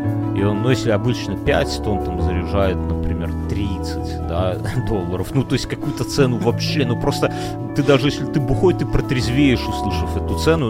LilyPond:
<<
  \new Staff \with { instrumentName = "Harp" } { \time 3/4 \key a \major \tempo 4 = 85 << { r8 a''4. r8 fis''8 | r8 gis''2~ gis''8 | r8 a''2~ a''8~ | a''8 a''2~ a''8~ |
a''8 a''8 r8 b''4 b''8 | } \\ { cis''16 e'8 e''16 cis''16 e'16 d'16 cis''16 b'16 fis'8 b'16 | b'16 e'8 e''16 b'16 e'16 d'16 b'16 e'16 b'16 gis''16 e''16 | cis''16 e'8 e''16 cis''16 e'16 d'16 cis''16 e'16 cis''16 a''16 e''16 | d''16 fis'8 fis''16 d''16 fis'16 e'16 d''16 fis'16 d''16 a''16 fis''16 |
cis''16 e'8 e''16 d''16 fis'8 fis''16 d''16 gis'8 gis''16 | } >> }
  \new Staff \with { instrumentName = "Harp" } { \clef bass \time 3/4 \key a \major a,8 cis'4. d,4 | e,8 b4. b8 b,8 | a,8 cis'4. cis'8 e8 | a,8 d'4. d'8 a8 |
a,4 d,4 e,4 | }
>>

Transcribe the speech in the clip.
И он, ну, если обычно 5, то он там заряжает, например, 30, да, долларов. Ну, то есть какую-то цену вообще, ну, просто ты даже если ты бухой, ты протрезвеешь, услышав эту цену.